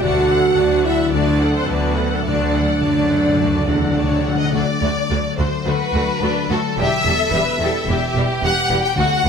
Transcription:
0.02 cello section D2, double bass section D2, harp D3, timpani D3, french horn section F#4, viola section F#4 D5, violin section F#5 A5
0.27 timpani D3, viola section A4 F#5, violin section F#5
0.39 timpani D3, harp F#3
0.47 timpani D3
0.55 double bass section D2, cello section D2, timpani D3, viola section F#4 D5, violin section A5
0.69 timpani D3
0.76 timpani D3, harp A4
0.85 french horn section E4, viola section A4 F#5, violin section E5 F#5
0.92 timpani D3, harp F#4
0.99 timpani D3
1.06 timpani D3
1.12 cello section D2, double bass section D2, harp D3, timpani D3, french horn section D4, viola section F#4 D5, violin section D5 A5
1.22 timpani D3
1.30 timpani D3, harp D4
1.37 timpani D3, viola section A4 F#5, violin section F#5
1.51 timpani D3, harp F#3, violin section C5
1.58 french horn section C4
1.65 double bass section D2, timpani D3, harp F#4, violin section B4 A5
1.69 cello section D2, french horn section B3, viola section F#4 D5
1.73 timpani D3
1.81 timpani D3
1.89 timpani D3, harp A4
1.96 timpani D3, viola section A4 F#5, violin section F#5
2.04 timpani D3
2.13 timpani D3, french horn section A3, violin section A4
2.19 timpani D3
2.26 double bass section D2, cello section D2, harp D3, timpani D3, french horn section D4, viola section F#4 D5, violin section D5 A5
2.35 timpani D3
2.43 timpani D3
2.51 timpani D3
2.55 viola section A4 F#5, violin section F#5
2.59 timpani D3
2.65 timpani D3, harp F#3
2.74 timpani D3
2.81 double bass section D2, cello section F#2, timpani D3, viola section F#4 D5, harp F#4, violin section A5
2.89 timpani D3
2.98 timpani D3
3.03 timpani D3, harp A4
3.11 timpani D3, viola section A4 F#5, violin section F#5
3.21 timpani D3, harp F#4
3.28 timpani D3
3.36 double bass section D2, timpani D3, violin section A5
3.41 harp D3, timpani D3, viola section F#4 D5
3.52 timpani D3
3.60 timpani D3
3.67 cello section E2, timpani D3, viola section A4 F#5, violin section F#5
3.75 timpani D3
3.79 timpani D3, harp F#3
3.89 timpani D3
3.95 double bass section D2, cello section D2, timpani D3, viola section F#4 D5, harp F#4, violin section C#5 A5
4.04 timpani D3
4.11 timpani D3
4.17 timpani D3, harp A4
4.24 viola section A4 F#5, violin section F#5
4.28 timpani D3
4.35 timpani D3, harp F#4, violin section D#5
4.44 timpani D3
4.52 double bass section D2, cello section D2, timpani D3, harp D3, viola section A3 F#4, violin section D5
4.73 harp D4
4.82 double bass section D2, cello section D2, viola section A3 F#4
4.92 harp F#3
5.10 cello section D2, double bass section D2, viola section A3 F#4, harp F#4
5.28 harp A4
5.38 double bass section D2, cello section D2, viola section A3 F#4, violin section C5
5.48 harp F#4
5.66 double bass section D2, cello section D2, harp D3, viola section A3 F#4, violin section F#4 B4
5.85 harp D4
5.93 double bass section D2, cello section D2, viola section A3 F#4
6.02 harp F#3
6.21 double bass section D2, cello section D2, viola section A3 F#4, violin section D4, harp F#4
6.40 harp A4
6.49 double bass section D2, cello section D2, viola section A3 F#4, violin section F#4 A4
6.58 harp F#4
6.77 double bass section E1, cello section E2, harp E3, viola section G3 G4, violin section G4 E5
6.96 harp E4
7.04 double bass section E1, cello section E2, viola section G3 G4, violin section A4
7.15 harp B3
7.32 double bass section E1, cello section E2, viola section G3 G4, harp G4, violin section B4
7.51 harp B3
7.59 double bass section E1, cello section E2, violin section A4
7.64 viola section G3 G4
7.69 harp G4
7.87 double bass section E1, cello section E2, harp E3, viola section G3 G4, violin section G4
8.05 harp E4
8.15 double bass section E1, cello section E2, viola section G3 G4
8.23 harp B3
8.41 double bass section E1, cello section E2, viola section G3 G4, harp G4, violin section F#5
8.60 harp B3
8.70 double bass section E1, cello section E2, viola section G3 G4
8.86 violin section G5
8.96 double bass section D2, cello section D2, timpani D3, harp D3, viola section A3 F#4, violin section F#4 F#5
9.15 harp D4
9.24 double bass section D2, cello section D2, violin section B4

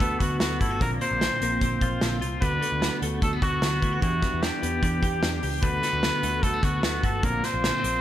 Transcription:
Already playing: clean electric guitar D3 A3
0.00 picked electric bass D2, clean electric guitar D3 A3 B3 F#4, trumpet A4, kick, closed hi-hat
0.19 picked electric bass D2, clean electric guitar A3 B3 F#4, trumpet F#4, kick, closed hi-hat
0.39 picked electric bass D2, clean electric guitar D3 A3 B3 F#4, trumpet F#4, snare, closed hi-hat
0.61 picked electric bass G1, clean electric guitar A3 B3 E4 F#4, trumpet A4, kick, closed hi-hat
0.71 clean electric guitar F#4
0.81 picked electric bass A#1, clean electric guitar A#2 D3 A#3 C4 F4, trumpet A#4, kick, closed hi-hat
1.01 clean electric guitar A#3 C4 F4, trumpet C5, closed hi-hat
1.11 picked electric bass A#1
1.21 clean electric guitar A#2 D3 A#3 C4 F4, snare, closed hi-hat
1.40 picked electric bass A#1, clean electric guitar A#3 C4 F4, closed hi-hat
1.61 picked electric bass A#1, clean electric guitar D3 A#3 C4 F4, kick, closed hi-hat
1.81 picked electric bass A#1, clean electric guitar A#3 C4 F4, kick, closed hi-hat
2.01 picked electric bass A#1, clean electric guitar A#2 D3 A#3 C4 F4, snare, closed hi-hat
2.21 picked electric bass C2, clean electric guitar A#3 C4 F4, closed hi-hat
2.41 picked electric bass D2, clean electric guitar D3 A3 B3 F#4, trumpet B4, kick, closed hi-hat
2.62 clean electric guitar A3 B3, closed hi-hat
2.72 picked electric bass D2
2.82 clean electric guitar D3 A3 B3 F#4, snare, closed hi-hat
3.02 picked electric bass D2, clean electric guitar A3 B3 F#4, closed hi-hat
3.22 picked electric bass D2, clean electric guitar D3 A3 B3 F#4, trumpet A4, kick, closed hi-hat
3.33 clean electric guitar B3
3.42 picked electric bass D2, clean electric guitar A3 B3 F#4, trumpet F#4, kick, closed hi-hat
3.62 picked electric bass D2, clean electric guitar D3 A3 B3 F#4, snare, closed hi-hat
3.82 picked electric bass D2, clean electric guitar A3 B3 E4, kick, closed hi-hat
3.93 clean electric guitar F#4
4.00 picked electric bass E2, clean electric guitar E3 B3 D4 G4, trumpet F#4, kick, closed hi-hat
4.21 clean electric guitar B3 D4 G4, kick, snare, closed hi-hat
4.33 picked electric bass E2
4.41 clean electric guitar E3 B3 D4 G4, trumpet G4, snare, closed hi-hat
4.62 picked electric bass E2, clean electric guitar B3 D4 G4, closed hi-hat
4.82 picked electric bass E2, clean electric guitar E3 B3 D4 G4, kick, closed hi-hat
5.02 picked electric bass E2, clean electric guitar B3 D4 G4, kick, closed hi-hat
5.22 picked electric bass E2, clean electric guitar E3 B3 D4 G4, snare, closed hi-hat
5.42 picked electric bass C#2, clean electric guitar B3 D4 G4, open hi-hat
5.62 picked electric bass D2, clean electric guitar D3 A3 B3 F#4, trumpet B4, kick, closed hi-hat
5.83 clean electric guitar A3 B3, snare, closed hi-hat
5.93 picked electric bass D2
6.03 clean electric guitar D3 A3 B3 F#4, snare, closed hi-hat
6.23 picked electric bass D2, clean electric guitar A3 B3 F#4, closed hi-hat
6.43 picked electric bass D2, clean electric guitar D3 A3 B3 F#4, trumpet A4, kick, closed hi-hat
6.54 clean electric guitar B3
6.63 picked electric bass D2, clean electric guitar A3 B3 F#4, trumpet F#4, kick, closed hi-hat
6.83 picked electric bass D2, clean electric guitar D3 A3 B3 F#4, trumpet F#4, snare, closed hi-hat
7.03 picked electric bass G1, clean electric guitar A3 B3 F#4, trumpet A4, kick, closed hi-hat
7.23 picked electric bass A#1, clean electric guitar A#2 D3 A#3 C4 F4, trumpet A#4, kick, closed hi-hat
7.43 clean electric guitar A#3 C4 F4, trumpet C5, snare, closed hi-hat
7.54 picked electric bass A#1
7.64 clean electric guitar A#2 D3 A#3 C4 F4, snare, closed hi-hat
7.74 clean electric guitar C4
7.83 picked electric bass A#1, clean electric guitar A#3 C4 F4, closed hi-hat

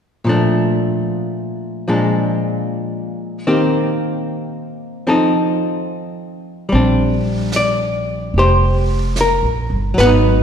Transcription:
0.25 hollow-body jazz guitar A#2 F3
0.29 hollow-body jazz guitar A3 D4
1.88 hollow-body jazz guitar A#2 F3 G#3 D4
3.47 hollow-body jazz guitar D#3 A#3 C4 G4
5.07 hollow-body jazz guitar F3 C4 D#4 A4
6.69 upright bass A#1, hollow-body jazz guitar G3 C4, brush sweep
6.75 hollow-body jazz guitar D4
7.52 snare, hi-hat pedal
7.56 hollow-body jazz guitar D5
8.34 upright bass F1, hollow-body jazz guitar G4, brush sweep
8.39 hollow-body jazz guitar C5
9.16 snare, hi-hat pedal
9.21 hollow-body jazz guitar A#4
9.43 upright bass A#1
9.70 upright bass G1
9.94 upright bass G#1, hollow-body jazz guitar F#3, brush sweep, snare
9.98 hollow-body jazz guitar B3 B4 F#5
10.06 hollow-body jazz guitar D#4

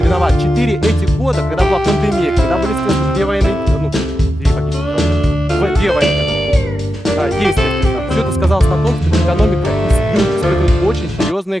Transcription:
Already playing: tine electric piano D4 G4 A#4 D5
0.03 fingered electric bass E2, tenor saxophone G4, kick, open hi-hat
0.16 fingered electric bass D#2
0.29 fingered electric bass D2, tine electric piano D3 D4 F4 A4 D5, tenor saxophone F4, kick, closed hi-hat
0.56 closed hi-hat
0.81 fingered electric bass E2, tine electric piano D4 F4 A4 D5, snare, closed hi-hat
0.95 snare
1.07 fingered electric bass D2, kick, closed hi-hat
1.33 tine electric piano D4 F4 A4 E5, closed hi-hat
1.59 fingered electric bass C2, tenor saxophone G4, kick, closed hi-hat
1.84 fingered electric bass D2, tine electric piano D4 F4 A4 E5, snare, closed hi-hat
1.99 snare
2.11 fingered electric bass C#2, tenor saxophone F4, closed hi-hat
2.36 fingered electric bass C2, tine electric piano C3 C4 E4 G4 C5, tenor saxophone E4, kick, closed hi-hat
2.62 tenor saxophone C4, closed hi-hat
2.77 snare
2.88 fingered electric bass D2, tine electric piano C4 E4 G4 C5, snare, closed hi-hat
3.02 snare
3.15 fingered electric bass C2, tenor saxophone D4, closed hi-hat
3.41 tine electric piano C4 E4 G4 A4, tenor saxophone E4, kick, closed hi-hat
3.67 fingered electric bass D2, kick, closed hi-hat
3.92 fingered electric bass C2, tine electric piano C4 E4 G4 A4, snare, closed hi-hat
4.07 snare
4.19 fingered electric bass D#2, kick, closed hi-hat
4.45 fingered electric bass D2, tine electric piano D3 A3 D4 F#4 A4, kick, closed hi-hat
4.72 tenor saxophone D4, closed hi-hat
4.97 fingered electric bass E2, tine electric piano A3 D4 F#4 A4, snare, closed hi-hat
5.11 snare
5.24 fingered electric bass D2, kick, closed hi-hat
5.49 tine electric piano A3 D4 F#4 A4, tenor saxophone F4, closed hi-hat
5.63 tenor saxophone F#4
5.75 fingered electric bass C2, tenor saxophone A4, kick, closed hi-hat
5.89 tenor saxophone C5
6.01 fingered electric bass D2, tine electric piano A3 D4 F#4 A4, tenor saxophone D5, snare, closed hi-hat
6.16 snare
6.27 fingered electric bass G1, tine electric piano G2 A#3 D4 G4 A#4, closed hi-hat
6.53 fingered electric bass G1, kick, closed hi-hat
6.79 closed hi-hat
6.93 snare
7.05 fingered electric bass F1, tine electric piano A#3 D4 G4 A#4, tenor saxophone D4, snare, closed hi-hat
7.18 tenor saxophone F4, snare
7.31 fingered electric bass G1, tenor saxophone G4, closed hi-hat
7.44 tenor saxophone G4
7.56 fingered electric bass C2, tine electric piano C3 C4 F4 G4 C5, tenor saxophone A4, kick, closed hi-hat
7.82 fingered electric bass C2, tenor saxophone G4, kick, closed hi-hat
7.98 tenor saxophone D4
8.08 fingered electric bass D2, tine electric piano C4 F4 G4 C5, tenor saxophone C4, snare
8.27 mid tom
8.35 fingered electric bass D#2
8.44 floor tom
8.60 fingered electric bass D2, tine electric piano D3 A3 D4 F4 A4 D5, kick, ride
8.87 ride
9.00 fingered electric bass E2, snare
9.10 tenor saxophone F3, tine electric piano A3 D4 F4 A4 C5, snare, ride
9.39 fingered electric bass D2, kick, ride
9.63 fingered electric bass G1, tine electric piano G2 G3 D4 G4 D5 A#5, tenor saxophone A3, ride
9.90 fingered electric bass A#1, kick, ride
10.15 fingered electric bass A#1, tenor saxophone G3, tine electric piano A#3 D4 G4 A#4 D5, snare, ride
10.30 snare
10.41 fingered electric bass D2, tine electric piano D3 A3 D4 F4 A4 D5, tenor saxophone F3, ride
10.55 fingered electric bass D#2
10.68 fingered electric bass D2, kick, ride
10.94 ride
11.07 fingered electric bass A1, snare
11.18 tine electric piano A3 D4 F4 A4 D5, snare, ride

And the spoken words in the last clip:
виноват. Четыре эти года, когда была пандемия, когда были, естественно, две войны, ну, то есть три фактически войны, две войны как бы крупных а, действий, естественно. Все это сказалось на том, что экономика и люди испытывают очень серьезное